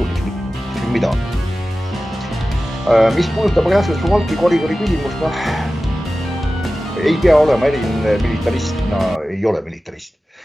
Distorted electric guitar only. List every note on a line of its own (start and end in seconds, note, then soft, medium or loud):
0.00 0.15 F3 medium
0.00 0.16 C4 loud
0.00 0.15 F4 medium
0.16 0.46 C3 medium
0.16 0.47 G3 medium
0.54 1.12 C3 medium
0.54 1.12 G3 loud
0.54 1.12 C4 medium
1.13 1.33 A#3 medium
1.13 1.33 F4 medium
1.13 1.34 A#4 medium
1.34 1.92 F#3 medium
1.34 1.92 C#4 loud
1.34 1.92 F#4 loud
1.92 2.29 C3 medium
1.92 2.29 G3 loud
1.92 2.30 C4 medium
2.30 2.50 A#2 medium
2.30 2.50 F3 medium
2.30 2.51 A#3 medium
2.50 3.06 C3 medium
2.50 3.06 G3 medium
3.09 3.44 C3 medium
3.09 3.45 A3 medium
3.48 3.67 C3 medium
3.48 3.67 G3 medium
3.70 4.25 C3 medium
3.70 4.25 A#3 medium
4.28 4.63 C3 medium
4.28 4.63 A3 medium
4.65 4.85 C3 medium
4.65 4.85 G3 medium
4.86 5.41 C3 medium
4.86 5.42 G3 medium
5.45 5.80 C3 medium
5.45 5.80 A3 medium
5.83 6.02 C3 medium
5.83 6.02 G3 medium
6.04 6.59 C3 medium
6.04 6.59 A#3 medium
6.63 6.98 C3 medium
6.63 6.99 A3 medium
7.02 7.20 C3 medium
7.02 7.21 G3 medium
7.22 7.77 C3 medium
7.22 7.77 G3 medium
7.80 8.15 C3 medium
7.80 8.16 A3 medium
8.19 8.38 C3 medium
8.19 8.38 G3 medium
8.40 8.95 C3 medium
8.40 8.95 A#3 medium
9.00 9.15 C3 medium
9.00 9.15 A3 medium